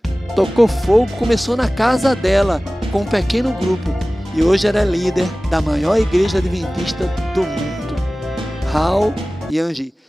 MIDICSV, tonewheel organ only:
0, 0, Header, 1, 2, 480
1, 0, Start_track
1, 0, Key_signature, -1, "major"
1, 0, Tempo, 396563
1, 54, Time_signature, 4, 2, 24, 8
1, 11504, End_track
2, 0, Start_track
2, 0, Title_t, "Tonewheel organ"
2, 0, Program_c, 0, 16
2, 49, Note_on_c, 0, 65, 66
2, 57, Note_on_c, 0, 57, 67
2, 61, Note_on_c, 0, 72, 77
2, 62, Note_on_c, 0, 60, 64
2, 528, Note_off_c, 0, 72, 0
2, 531, Note_on_c, 0, 77, 63
2, 809, Note_off_c, 0, 77, 0
2, 811, Note_on_c, 0, 69, 63
2, 980, Note_off_c, 0, 65, 0
2, 990, Note_on_c, 0, 55, 70
2, 991, Note_on_c, 0, 71, 78
2, 992, Note_on_c, 0, 62, 66
2, 994, Note_on_c, 0, 65, 65
2, 996, Note_off_c, 0, 57, 0
2, 998, Note_off_c, 0, 60, 0
2, 1274, Note_off_c, 0, 69, 0
2, 1473, Note_on_c, 0, 76, 65
2, 1760, Note_off_c, 0, 76, 0
2, 1774, Note_on_c, 0, 74, 55
2, 1933, Note_off_c, 0, 62, 0
2, 1941, Note_off_c, 0, 55, 0
2, 1941, Note_off_c, 0, 71, 0
2, 1943, Note_off_c, 0, 65, 0
2, 1948, Note_on_c, 0, 62, 51
2, 1958, Note_on_c, 0, 72, 77
2, 1959, Note_on_c, 0, 60, 64
2, 1960, Note_on_c, 0, 55, 69
2, 2016, Note_on_c, 0, 64, 65
2, 2030, Note_off_c, 0, 62, 0
2, 2235, Note_off_c, 0, 74, 0
2, 2905, Note_off_c, 0, 60, 0
2, 2905, Note_off_c, 0, 72, 0
2, 2906, Note_off_c, 0, 55, 0
2, 2923, Note_on_c, 0, 63, 64
2, 2924, Note_on_c, 0, 65, 64
2, 2925, Note_on_c, 0, 73, 77
2, 2926, Note_on_c, 0, 57, 68
2, 2934, Note_off_c, 0, 64, 0
2, 3382, Note_on_c, 0, 77, 68
2, 3673, Note_off_c, 0, 77, 0
2, 3683, Note_on_c, 0, 81, 61
2, 3867, Note_off_c, 0, 63, 0
2, 3867, Note_off_c, 0, 65, 0
2, 3868, Note_off_c, 0, 73, 0
2, 3869, Note_off_c, 0, 57, 0
2, 3878, Note_on_c, 0, 58, 73
2, 3881, Note_on_c, 0, 65, 62
2, 3885, Note_on_c, 0, 74, 76
2, 3889, Note_on_c, 0, 62, 64
2, 4148, Note_off_c, 0, 81, 0
2, 4174, Note_off_c, 0, 74, 0
2, 4188, Note_on_c, 0, 72, 57
2, 4364, Note_off_c, 0, 72, 0
2, 4387, Note_on_c, 0, 74, 65
2, 4657, Note_off_c, 0, 74, 0
2, 4681, Note_on_c, 0, 77, 61
2, 4824, Note_off_c, 0, 58, 0
2, 4826, Note_off_c, 0, 65, 0
2, 4830, Note_off_c, 0, 62, 0
2, 4870, Note_on_c, 0, 62, 63
2, 4874, Note_on_c, 0, 65, 64
2, 4874, Note_on_c, 0, 71, 79
2, 4875, Note_on_c, 0, 55, 69
2, 5128, Note_off_c, 0, 77, 0
2, 5793, Note_off_c, 0, 55, 0
2, 5801, Note_off_c, 0, 62, 0
2, 5803, Note_off_c, 0, 65, 0
2, 5803, Note_off_c, 0, 71, 0
2, 5807, Note_on_c, 0, 55, 71
2, 5808, Note_on_c, 0, 64, 64
2, 5809, Note_on_c, 0, 72, 75
2, 5810, Note_on_c, 0, 60, 64
2, 6286, Note_on_c, 0, 79, 59
2, 6565, Note_off_c, 0, 79, 0
2, 6580, Note_on_c, 0, 76, 59
2, 6750, Note_off_c, 0, 55, 0
2, 6750, Note_off_c, 0, 64, 0
2, 6751, Note_off_c, 0, 60, 0
2, 6751, Note_off_c, 0, 72, 0
2, 6780, Note_on_c, 0, 64, 62
2, 6782, Note_on_c, 0, 56, 70
2, 6785, Note_on_c, 0, 70, 61
2, 6786, Note_on_c, 0, 62, 62
2, 6840, Note_on_c, 0, 71, 77
2, 6848, Note_off_c, 0, 70, 0
2, 7037, Note_off_c, 0, 76, 0
2, 7262, Note_on_c, 0, 76, 62
2, 7534, Note_off_c, 0, 76, 0
2, 7544, Note_on_c, 0, 80, 58
2, 7711, Note_on_c, 0, 60, 66
2, 7711, Note_on_c, 0, 67, 64
2, 7716, Note_off_c, 0, 64, 0
2, 7716, Note_on_c, 0, 57, 63
2, 7717, Note_off_c, 0, 56, 0
2, 7717, Note_on_c, 0, 53, 76
2, 7719, Note_off_c, 0, 62, 0
2, 7747, Note_off_c, 0, 71, 0
2, 7775, Note_on_c, 0, 69, 77
2, 7791, Note_off_c, 0, 67, 0
2, 7999, Note_off_c, 0, 80, 0
2, 8662, Note_off_c, 0, 60, 0
2, 8665, Note_off_c, 0, 53, 0
2, 8665, Note_off_c, 0, 57, 0
2, 8670, Note_on_c, 0, 62, 57
2, 8673, Note_on_c, 0, 59, 56
2, 8674, Note_on_c, 0, 67, 66
2, 8679, Note_on_c, 0, 53, 60
2, 8695, Note_off_c, 0, 69, 0
2, 9622, Note_off_c, 0, 62, 0
2, 9623, Note_off_c, 0, 59, 0
2, 9624, Note_off_c, 0, 67, 0
2, 9626, Note_off_c, 0, 53, 0
2, 9636, Note_on_c, 0, 60, 55
2, 9643, Note_on_c, 0, 52, 60
2, 9643, Note_on_c, 0, 55, 57
2, 9647, Note_on_c, 0, 67, 71
2, 10585, Note_off_c, 0, 60, 0
2, 10588, Note_off_c, 0, 55, 0
2, 10589, Note_off_c, 0, 52, 0
2, 10590, Note_off_c, 0, 67, 0
2, 10610, Note_on_c, 0, 51, 74
2, 10611, Note_on_c, 0, 49, 65
2, 10614, Note_on_c, 0, 56, 54
2, 10618, Note_on_c, 0, 65, 84
2, 10679, Note_on_c, 0, 57, 71
2, 10683, Note_off_c, 0, 56, 0
2, 11504, Note_off_c, 0, 49, 0
2, 11504, Note_off_c, 0, 51, 0
2, 11504, Note_off_c, 0, 57, 0
2, 11504, Note_off_c, 0, 65, 0
2, 11504, End_track
0, 0, End_of_file